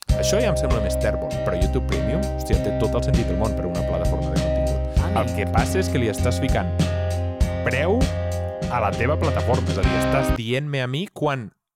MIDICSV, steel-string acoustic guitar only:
0, 0, Header, 1, 2, 480
1, 0, Start_track
1, 0, Key_signature, -3, "minor"
1, 0, Tempo, 609137
1, 80, Time_signature, 4, 2, 24, 8
1, 8165, End_track
2, 0, Start_track
2, 0, Title_t, "Steel-string acoustic guitar"
2, 0, Program_c, 0, 25
2, 66, Note_on_c, 0, 48, 69
2, 76, Note_on_c, 0, 60, 63
2, 79, Note_on_c, 0, 55, 62
2, 83, Note_on_c, 0, 63, 81
2, 89, Note_on_c, 0, 67, 76
2, 542, Note_off_c, 0, 48, 0
2, 550, Note_off_c, 0, 63, 0
2, 551, Note_on_c, 0, 48, 57
2, 554, Note_off_c, 0, 55, 0
2, 557, Note_on_c, 0, 55, 63
2, 559, Note_off_c, 0, 60, 0
2, 559, Note_on_c, 0, 63, 64
2, 562, Note_on_c, 0, 60, 71
2, 564, Note_off_c, 0, 67, 0
2, 567, Note_on_c, 0, 67, 70
2, 1020, Note_off_c, 0, 55, 0
2, 1023, Note_on_c, 0, 55, 61
2, 1035, Note_off_c, 0, 48, 0
2, 1036, Note_off_c, 0, 60, 0
2, 1039, Note_on_c, 0, 60, 56
2, 1040, Note_off_c, 0, 63, 0
2, 1049, Note_on_c, 0, 63, 66
2, 1051, Note_off_c, 0, 67, 0
2, 1055, Note_on_c, 0, 67, 65
2, 1254, Note_off_c, 0, 67, 0
2, 1264, Note_on_c, 0, 67, 47
2, 1271, Note_off_c, 0, 63, 0
2, 1272, Note_off_c, 0, 55, 0
2, 1279, Note_off_c, 0, 60, 0
2, 1280, Note_on_c, 0, 63, 40
2, 1292, Note_on_c, 0, 60, 31
2, 1504, Note_on_c, 0, 48, 69
2, 1506, Note_off_c, 0, 60, 0
2, 1509, Note_off_c, 0, 63, 0
2, 1510, Note_off_c, 0, 67, 0
2, 1511, Note_on_c, 0, 55, 72
2, 1515, Note_on_c, 0, 60, 69
2, 1518, Note_on_c, 0, 63, 70
2, 1519, Note_on_c, 0, 67, 72
2, 1737, Note_off_c, 0, 67, 0
2, 1746, Note_on_c, 0, 67, 45
2, 1751, Note_off_c, 0, 63, 0
2, 1752, Note_off_c, 0, 48, 0
2, 1755, Note_off_c, 0, 55, 0
2, 1758, Note_off_c, 0, 60, 0
2, 1761, Note_on_c, 0, 63, 39
2, 1775, Note_on_c, 0, 60, 35
2, 1990, Note_on_c, 0, 48, 70
2, 1992, Note_off_c, 0, 60, 0
2, 1993, Note_off_c, 0, 67, 0
2, 1994, Note_off_c, 0, 63, 0
2, 1994, Note_on_c, 0, 55, 67
2, 2001, Note_on_c, 0, 60, 72
2, 2004, Note_on_c, 0, 63, 69
2, 2004, Note_on_c, 0, 67, 76
2, 2463, Note_off_c, 0, 48, 0
2, 2473, Note_on_c, 0, 48, 66
2, 2477, Note_off_c, 0, 55, 0
2, 2477, Note_off_c, 0, 63, 0
2, 2479, Note_off_c, 0, 60, 0
2, 2481, Note_on_c, 0, 55, 67
2, 2482, Note_on_c, 0, 60, 72
2, 2487, Note_on_c, 0, 63, 64
2, 2489, Note_off_c, 0, 67, 0
2, 2493, Note_on_c, 0, 67, 66
2, 2947, Note_off_c, 0, 55, 0
2, 2950, Note_off_c, 0, 60, 0
2, 2950, Note_on_c, 0, 55, 57
2, 2953, Note_on_c, 0, 60, 58
2, 2954, Note_off_c, 0, 63, 0
2, 2957, Note_off_c, 0, 48, 0
2, 2963, Note_on_c, 0, 63, 62
2, 2969, Note_off_c, 0, 67, 0
2, 2972, Note_on_c, 0, 67, 64
2, 3174, Note_off_c, 0, 67, 0
2, 3183, Note_on_c, 0, 67, 46
2, 3191, Note_off_c, 0, 63, 0
2, 3195, Note_off_c, 0, 55, 0
2, 3197, Note_off_c, 0, 60, 0
2, 3201, Note_on_c, 0, 63, 41
2, 3216, Note_on_c, 0, 60, 31
2, 3431, Note_on_c, 0, 48, 74
2, 3432, Note_off_c, 0, 67, 0
2, 3434, Note_off_c, 0, 60, 0
2, 3438, Note_off_c, 0, 63, 0
2, 3440, Note_on_c, 0, 55, 67
2, 3444, Note_on_c, 0, 60, 79
2, 3447, Note_on_c, 0, 63, 80
2, 3449, Note_on_c, 0, 67, 80
2, 3656, Note_off_c, 0, 67, 0
2, 3666, Note_on_c, 0, 67, 42
2, 3674, Note_off_c, 0, 63, 0
2, 3676, Note_off_c, 0, 48, 0
2, 3681, Note_off_c, 0, 55, 0
2, 3683, Note_off_c, 0, 60, 0
2, 3684, Note_on_c, 0, 63, 38
2, 3691, Note_on_c, 0, 60, 37
2, 3912, Note_on_c, 0, 41, 75
2, 3914, Note_off_c, 0, 67, 0
2, 3917, Note_on_c, 0, 48, 78
2, 3920, Note_off_c, 0, 60, 0
2, 3923, Note_off_c, 0, 63, 0
2, 3923, Note_on_c, 0, 56, 72
2, 3924, Note_on_c, 0, 53, 71
2, 3929, Note_on_c, 0, 60, 70
2, 3931, Note_on_c, 0, 67, 75
2, 4381, Note_off_c, 0, 41, 0
2, 4383, Note_off_c, 0, 48, 0
2, 4389, Note_off_c, 0, 53, 0
2, 4390, Note_on_c, 0, 41, 65
2, 4393, Note_on_c, 0, 48, 70
2, 4396, Note_off_c, 0, 56, 0
2, 4398, Note_on_c, 0, 53, 61
2, 4399, Note_off_c, 0, 60, 0
2, 4402, Note_on_c, 0, 60, 72
2, 4405, Note_off_c, 0, 67, 0
2, 4405, Note_on_c, 0, 56, 64
2, 4408, Note_on_c, 0, 67, 76
2, 4867, Note_off_c, 0, 53, 0
2, 4876, Note_off_c, 0, 41, 0
2, 4877, Note_on_c, 0, 53, 61
2, 4878, Note_off_c, 0, 48, 0
2, 4878, Note_off_c, 0, 56, 0
2, 4888, Note_on_c, 0, 56, 64
2, 4892, Note_off_c, 0, 60, 0
2, 4895, Note_on_c, 0, 60, 64
2, 4898, Note_off_c, 0, 67, 0
2, 4901, Note_on_c, 0, 67, 68
2, 5113, Note_off_c, 0, 67, 0
2, 5119, Note_off_c, 0, 53, 0
2, 5123, Note_on_c, 0, 67, 44
2, 5125, Note_off_c, 0, 56, 0
2, 5125, Note_off_c, 0, 60, 0
2, 5134, Note_on_c, 0, 60, 39
2, 5136, Note_on_c, 0, 56, 46
2, 5144, Note_on_c, 0, 53, 37
2, 5359, Note_off_c, 0, 53, 0
2, 5359, Note_off_c, 0, 56, 0
2, 5359, Note_on_c, 0, 41, 76
2, 5362, Note_on_c, 0, 48, 69
2, 5363, Note_off_c, 0, 60, 0
2, 5363, Note_off_c, 0, 67, 0
2, 5368, Note_on_c, 0, 53, 67
2, 5369, Note_on_c, 0, 56, 86
2, 5372, Note_on_c, 0, 60, 80
2, 5374, Note_on_c, 0, 67, 86
2, 5596, Note_off_c, 0, 67, 0
2, 5600, Note_off_c, 0, 41, 0
2, 5602, Note_off_c, 0, 48, 0
2, 5605, Note_off_c, 0, 53, 0
2, 5605, Note_on_c, 0, 67, 44
2, 5606, Note_off_c, 0, 56, 0
2, 5607, Note_off_c, 0, 60, 0
2, 5616, Note_on_c, 0, 60, 39
2, 5620, Note_on_c, 0, 56, 37
2, 5627, Note_on_c, 0, 53, 35
2, 5826, Note_off_c, 0, 53, 0
2, 5829, Note_off_c, 0, 56, 0
2, 5833, Note_on_c, 0, 41, 68
2, 5833, Note_on_c, 0, 48, 69
2, 5835, Note_off_c, 0, 67, 0
2, 5835, Note_on_c, 0, 53, 77
2, 5837, Note_off_c, 0, 60, 0
2, 5838, Note_on_c, 0, 56, 79
2, 5845, Note_on_c, 0, 67, 76
2, 5847, Note_on_c, 0, 60, 76
2, 6307, Note_off_c, 0, 41, 0
2, 6310, Note_off_c, 0, 48, 0
2, 6317, Note_on_c, 0, 41, 71
2, 6318, Note_off_c, 0, 56, 0
2, 6319, Note_off_c, 0, 53, 0
2, 6319, Note_on_c, 0, 48, 62
2, 6324, Note_off_c, 0, 67, 0
2, 6325, Note_off_c, 0, 60, 0
2, 6327, Note_on_c, 0, 53, 75
2, 6327, Note_on_c, 0, 56, 68
2, 6333, Note_on_c, 0, 60, 73
2, 6336, Note_on_c, 0, 67, 74
2, 6786, Note_off_c, 0, 53, 0
2, 6796, Note_off_c, 0, 56, 0
2, 6796, Note_on_c, 0, 53, 57
2, 6800, Note_off_c, 0, 41, 0
2, 6801, Note_off_c, 0, 48, 0
2, 6804, Note_off_c, 0, 60, 0
2, 6806, Note_on_c, 0, 56, 53
2, 6809, Note_off_c, 0, 67, 0
2, 6813, Note_on_c, 0, 60, 61
2, 6821, Note_on_c, 0, 67, 57
2, 7021, Note_off_c, 0, 67, 0
2, 7031, Note_on_c, 0, 67, 44
2, 7033, Note_off_c, 0, 60, 0
2, 7039, Note_off_c, 0, 53, 0
2, 7040, Note_off_c, 0, 56, 0
2, 7042, Note_on_c, 0, 60, 43
2, 7049, Note_on_c, 0, 56, 34
2, 7059, Note_on_c, 0, 53, 38
2, 7268, Note_off_c, 0, 56, 0
2, 7269, Note_off_c, 0, 53, 0
2, 7271, Note_on_c, 0, 41, 60
2, 7272, Note_off_c, 0, 60, 0
2, 7272, Note_on_c, 0, 48, 69
2, 7277, Note_off_c, 0, 67, 0
2, 7278, Note_on_c, 0, 53, 79
2, 7278, Note_on_c, 0, 56, 79
2, 7282, Note_on_c, 0, 60, 80
2, 7287, Note_on_c, 0, 67, 73
2, 7500, Note_off_c, 0, 67, 0
2, 7507, Note_off_c, 0, 60, 0
2, 7510, Note_on_c, 0, 67, 45
2, 7516, Note_off_c, 0, 56, 0
2, 7516, Note_on_c, 0, 60, 39
2, 7517, Note_off_c, 0, 41, 0
2, 7517, Note_off_c, 0, 48, 0
2, 7521, Note_off_c, 0, 53, 0
2, 7526, Note_on_c, 0, 56, 42
2, 7748, Note_off_c, 0, 60, 0
2, 7750, Note_on_c, 0, 48, 69
2, 7752, Note_on_c, 0, 51, 63
2, 7755, Note_off_c, 0, 56, 0
2, 7756, Note_off_c, 0, 67, 0
2, 7758, Note_on_c, 0, 60, 76
2, 7764, Note_on_c, 0, 63, 73
2, 7768, Note_on_c, 0, 67, 82
2, 7982, Note_off_c, 0, 67, 0
2, 7991, Note_on_c, 0, 67, 45
2, 7995, Note_off_c, 0, 63, 0
2, 7997, Note_off_c, 0, 48, 0
2, 7998, Note_off_c, 0, 51, 0
2, 8000, Note_off_c, 0, 60, 0
2, 8005, Note_on_c, 0, 63, 40
2, 8017, Note_on_c, 0, 60, 37
2, 8165, Note_off_c, 0, 60, 0
2, 8165, Note_off_c, 0, 63, 0
2, 8165, Note_off_c, 0, 67, 0
2, 8165, End_track
0, 0, End_of_file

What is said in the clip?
Això ja em sembla més tèrbol, però YouTube Premium, hòstia, té tot el sentit del món per una plataforma de contingut. Amic. El que passa és que li estàs ficant preu a la teva plataforma, és a dir, estàs dient-me a mi quan